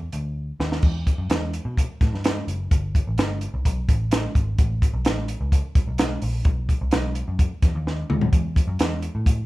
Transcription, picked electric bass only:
0.13 0.51 D2 medium
0.60 0.79 D#2 medium
0.83 1.11 E2 medium
1.18 1.28 F#2 medium
1.30 1.58 E2 medium
1.65 1.84 B2 medium
2.01 2.10 A2 medium
2.13 2.41 G2 medium
2.48 2.66 F#1 medium
2.72 2.99 G1 loud
3.07 3.16 A1 medium
3.18 3.46 G1 medium
3.54 3.63 C2 medium
3.66 3.84 B1 loud
3.89 4.26 A1 medium
4.35 4.54 G#1 medium
4.59 4.87 A1 medium
4.94 5.06 B1 medium
5.06 5.34 A1 medium
5.41 5.59 C#2 medium
5.76 5.85 C2 medium
5.88 6.15 B1 medium
6.22 6.41 A#1 medium
6.45 6.74 B1 medium
6.81 6.90 C2 medium
6.93 7.21 B1 medium
7.28 7.46 F#2 medium
7.63 7.72 E2 medium
7.75 8.03 D#2 medium
8.10 8.28 D#2 medium
8.33 8.60 E2 medium
8.68 8.77 F#2 medium
8.80 9.07 E2 medium
9.15 9.43 A2 loud

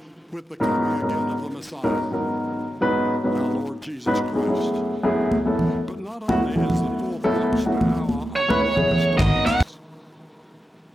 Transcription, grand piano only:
0.60 0.92 G#2 medium
0.60 0.91 F#3 medium
0.60 0.91 B3 medium
0.60 0.92 C#4 medium
0.60 0.92 D#4 medium
0.60 0.92 A#4 medium
1.02 1.33 G#2 medium
1.02 1.33 F#3 medium
1.02 1.33 B3 medium
1.02 1.33 C#4 medium
1.02 1.34 D#4 medium
1.02 1.34 A#4 medium
1.44 1.51 D#4 soft
1.44 1.51 F#4 soft
1.83 1.95 G#2 medium
1.83 1.95 F#3 medium
1.83 1.95 B3 medium
1.83 1.95 C#4 medium
1.83 1.95 D#4 medium
1.83 1.95 A#4 medium
1.98 2.06 D#4 soft
1.98 2.06 F#4 soft
2.11 2.64 G#2 medium
2.11 2.64 F#3 medium
2.11 2.64 B3 medium
2.11 2.64 C#4 medium
2.11 2.64 D#4 medium
2.11 2.65 A#4 medium
2.81 3.13 G#2 medium
2.81 3.13 F#3 medium
2.81 3.13 B3 medium
2.81 3.13 C#4 medium
2.81 3.13 D#4 medium
2.81 3.13 B4 loud
3.24 3.55 G#2 medium
3.24 3.55 F#3 medium
3.24 3.55 B3 medium
3.24 3.55 C#4 medium
3.24 3.55 D#4 medium
3.24 3.55 B4 medium
3.66 3.72 D#4 soft
3.66 3.73 C#5 soft
4.06 4.17 G#2 medium
4.06 4.17 F#3 medium
4.06 4.17 B3 medium
4.06 4.17 C#4 medium
4.06 4.17 D#4 medium
4.06 4.18 B4 medium
4.20 4.27 D#4 soft
4.20 4.28 B4 soft
4.34 4.48 G#2 medium
4.34 4.48 F#3 medium
4.34 4.46 B3 medium
4.34 4.47 C#4 medium
4.34 4.48 D#4 medium
4.34 4.47 G#4 medium
4.48 4.92 F#2 medium
4.48 4.93 A3 medium
4.48 4.92 B3 medium
4.48 4.93 C#4 medium
4.48 4.93 E4 medium
4.48 4.93 G#4 medium
5.03 5.34 F#2 loud
5.03 5.35 A3 medium
5.03 5.34 B3 medium
5.03 5.35 C#4 medium
5.03 5.35 E4 medium
5.03 5.35 G#4 loud
5.46 5.76 F#2 medium
5.46 5.76 A3 medium
5.46 5.76 B3 medium
5.46 5.76 C#4 medium
5.46 5.77 E4 medium
5.46 5.77 A4 medium
5.86 5.93 E4 soft
5.86 5.94 F#4 soft
6.28 6.39 F#2 medium
6.28 6.39 A3 medium
6.28 6.39 B3 medium
6.28 6.39 C#4 medium
6.28 6.39 E4 medium
6.28 6.39 F#4 loud
6.42 6.49 E4 soft
6.42 6.49 F#4 soft
6.56 7.07 F#2 medium
6.56 7.07 A3 medium
6.56 7.08 B3 medium
6.56 7.07 C#4 medium
6.56 7.07 E4 medium
6.56 7.08 F#4 medium
7.24 7.55 F#2 medium
7.24 7.55 A3 medium
7.24 7.55 B3 medium
7.24 7.55 C#4 medium
7.24 7.55 E4 medium
7.24 7.55 A4 loud
7.66 7.97 F#2 medium
7.66 7.97 A3 medium
7.66 7.97 B3 medium
7.66 7.97 C#4 medium
7.66 7.97 E4 medium
7.66 7.97 F#4 medium
8.09 8.15 E4 soft
8.09 8.15 G#4 soft
8.48 8.59 F#2 medium
8.48 8.59 A3 medium
8.48 8.59 B3 medium
8.48 8.59 C#4 medium
8.48 8.59 E4 medium
8.48 8.60 B4 loud
8.63 8.70 E4 soft
8.63 8.70 G#4 soft
8.75 9.18 F#2 medium
8.75 9.18 A3 medium
8.75 9.15 B3 medium
8.75 9.16 C#4 medium
8.75 9.18 E4 medium
8.75 9.18 G#4 medium
9.17 9.63 A#3 medium
9.17 9.63 B3 medium
9.17 9.63 C#4 medium
9.17 9.63 D#4 medium
9.17 9.63 F#4 medium

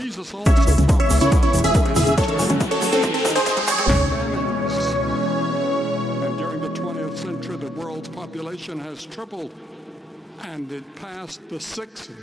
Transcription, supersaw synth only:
0.46 0.74 C#5 medium
0.46 0.74 E5 medium
1.00 1.18 C#5 medium
1.00 1.18 E5 medium
1.21 1.40 E4 medium
1.21 1.40 C#5 medium
1.43 1.61 E4 medium
1.43 1.61 C#5 medium
1.64 1.92 G#4 medium
1.64 1.92 E5 loud
1.96 2.15 G#4 medium
1.96 2.15 E5 loud
2.18 2.45 A4 medium
2.18 2.45 C#5 loud
2.71 2.90 A4 medium
2.71 2.90 C#5 medium
2.92 3.11 C4 medium
2.92 3.11 A4 medium
3.14 3.33 C4 medium
3.14 3.32 A4 loud
3.35 3.63 G#4 medium
3.35 3.63 C5 loud
3.68 3.86 G#4 medium
3.68 3.86 C#5 loud
3.89 8.08 C#5 loud

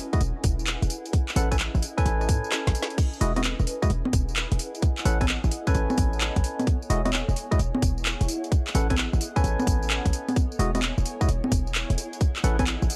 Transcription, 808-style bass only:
0.21 0.33 E1 loud
0.44 0.77 E1 medium
0.82 0.88 E1 medium
1.36 1.69 A1 loud
1.75 1.81 A1 medium
2.06 2.30 A1 loud
2.29 2.40 A2 medium
2.67 2.73 A1 medium
3.21 3.54 E1 loud
3.60 3.65 E1 medium
3.90 4.02 E1 loud
4.13 4.46 E1 medium
4.52 4.58 E1 medium
5.05 5.38 A1 loud
5.44 5.50 A1 medium
5.75 5.87 A1 loud
5.98 6.31 A1 medium
6.36 6.42 A1 medium
6.90 7.23 E1 loud
7.29 7.34 E1 medium
7.59 7.71 E1 loud
7.83 8.15 E1 medium
8.21 8.27 E1 medium
8.75 9.07 A1 loud
9.13 9.19 A1 medium
9.44 9.56 A1 loud
9.67 10.00 A1 medium
10.06 10.11 A1 medium
10.59 10.92 E1 loud
10.98 11.04 E1 medium
11.28 11.40 E1 loud
11.52 11.84 E1 medium
11.90 11.96 E1 medium
12.44 12.77 A1 loud
12.82 12.88 A1 medium

